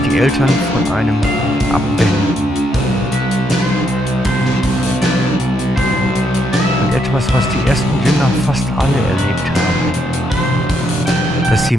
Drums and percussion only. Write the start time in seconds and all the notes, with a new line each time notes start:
0.10 closed hi-hat
0.29 closed hi-hat
0.48 snare, closed hi-hat
0.85 closed hi-hat
1.23 kick, closed hi-hat
1.60 kick, closed hi-hat
1.98 snare, closed hi-hat
2.36 closed hi-hat
2.56 closed hi-hat
2.74 kick, closed hi-hat
3.12 closed hi-hat
3.31 closed hi-hat
3.50 snare, closed hi-hat
3.88 closed hi-hat
4.07 closed hi-hat
4.25 kick, closed hi-hat
4.45 snare
4.63 kick, closed hi-hat
4.83 closed hi-hat
5.02 snare, closed hi-hat
5.40 closed hi-hat
5.59 closed hi-hat
5.77 kick, closed hi-hat
6.15 closed hi-hat
6.34 closed hi-hat
6.53 snare, closed hi-hat
6.91 closed hi-hat
7.29 kick, closed hi-hat
7.49 snare
7.67 kick, closed hi-hat
8.05 snare, closed hi-hat
8.43 closed hi-hat
8.61 closed hi-hat
8.80 kick, closed hi-hat
9.18 closed hi-hat
9.38 closed hi-hat
9.55 snare, closed hi-hat
9.94 closed hi-hat
10.13 closed hi-hat
10.31 kick, closed hi-hat
10.70 kick, closed hi-hat
10.89 closed hi-hat
11.07 snare, closed hi-hat
11.45 closed hi-hat
11.64 closed hi-hat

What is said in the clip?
die Eltern von einem abwenden Und etwas, was die ersten Jünger fast alle erlebt haben, dass sie